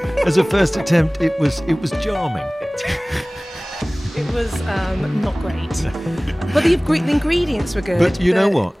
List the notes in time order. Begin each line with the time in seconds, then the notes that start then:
Already playing: B4
0.04 A3 C#4 E4 G4, kick
0.26 A4
0.39 A3 C#4 E4 G4, finger snap
0.51 finger snap, kick
0.73 A3 C#4 E4 G4 C#5
0.98 kick
1.20 C#5
1.45 finger snap, kick
1.57 A3 C#4 E4 G4
1.69 A3 B3 D4 F#4
1.91 D5, kick, snare
2.15 F#5
2.39 D5
2.62 C#5
2.74 B4
2.87 reverse cymbal
3.81 D2 D3 A3 B3 D4 F#4, kick, snare, crash, downlifter, riser
4.17 D3
4.29 D2, kick, snare
4.52 E2 A3 B3 D4 F#4
4.76 kick, snare
4.88 D2
5.00 D3
5.23 D2, kick, snare
5.35 A3 B3 D4 E4
5.47 D#2
5.70 E2 E3 G3 B3 E4 F#4, kick, snare, closed hi-hat
5.94 G3 B3 E4 A4, closed hi-hat
6.06 E3
6.18 E2, kick, snare, closed hi-hat
6.41 F#2 G3 B3 E4 F#4, closed hi-hat
6.65 kick, snare, closed hi-hat
6.77 E2
6.89 E3, closed hi-hat
7.12 kick, snare, closed hi-hat
7.36 G#1, closed hi-hat
7.59 A1 G3 A3 C#4 E4 G4, kick, snare, closed hi-hat
7.83 closed hi-hat
7.95 A2
8.07 A1, kick, snare, closed hi-hat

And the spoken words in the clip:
as a first attempt, it was it was charming. it was um, not great, but the, the ingredients were good. But you know what?